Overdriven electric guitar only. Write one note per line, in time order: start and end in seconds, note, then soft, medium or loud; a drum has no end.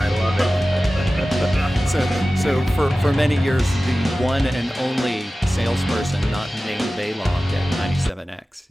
0.00 0.13 F#2 loud
0.00 0.12 C#3 loud
0.00 0.13 F#3 loud
0.00 3.19 C#4 loud
0.13 0.36 F#2 medium
0.13 0.36 C#3 loud
0.13 0.37 F#3 loud
0.36 0.60 F#2 loud
0.36 0.59 C#3 loud
0.36 0.61 F#3 loud
0.60 0.84 F#2 medium
0.60 0.83 C#3 loud
0.60 0.84 F#3 medium
0.84 1.05 F#2 loud
0.84 1.05 C#3 loud
0.84 1.06 F#3 loud
1.06 1.28 F#2 medium
1.06 1.28 C#3 loud
1.06 1.29 F#3 medium
1.28 1.52 F#2 loud
1.28 1.50 C#3 loud
1.28 1.52 F#3 loud
1.52 1.75 F#2 medium
1.52 1.74 C#3 medium
1.52 1.75 F#3 medium
1.75 1.96 F#2 loud
1.75 1.96 C#3 loud
1.75 1.97 F#3 loud
1.97 2.20 F#2 medium
1.97 2.20 C#3 loud
1.97 2.21 F#3 loud
2.21 2.42 F#2 loud
2.21 2.43 C#3 loud
2.21 2.42 F#3 loud
2.43 2.67 F#2 loud
2.43 2.67 C#3 medium
2.43 2.67 F#3 loud
2.68 2.90 F#2 medium
2.68 2.89 C#3 loud
2.68 2.90 F#3 loud
2.91 3.11 F#2 medium
2.91 3.11 C#3 medium
2.91 3.12 F#3 loud
3.12 3.35 F#2 medium
3.12 3.35 C#3 loud
3.12 3.36 F#3 loud
3.36 3.58 F#2 medium
3.36 3.58 C#3 medium
3.36 3.58 F#3 medium
3.60 4.05 F#2 loud
3.60 4.05 C#3 loud
3.60 4.05 F#3 loud
4.05 4.16 E3 loud
4.05 4.16 B3 loud
4.17 4.35 F#2 medium
4.17 4.35 C#3 medium
4.39 4.50 B2 loud
4.39 4.50 F#3 loud
4.52 muted overdriven electric guitar stroke medium
5.42 5.87 F#2 loud
5.42 5.86 C#3 loud
5.42 5.87 F#3 loud
5.87 5.98 E3 loud
5.87 5.99 B3 loud
5.98 6.17 F#2 medium
5.98 6.18 C#3 medium
6.22 6.33 B2 medium
6.22 6.33 F#3 loud
6.33 muted overdriven electric guitar stroke medium
7.25 7.70 F#2 medium
7.25 7.70 C#3 loud
7.25 7.70 F#3 loud
7.72 7.82 E3 loud
7.72 7.82 B3 loud
7.83 8.01 F#2 medium
7.83 8.01 C#3 medium
8.04 8.09 B2 loud
8.04 8.09 F#3 loud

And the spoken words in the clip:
I love it. so, so for for many years, the one and only salesperson not named Baylog at 97X.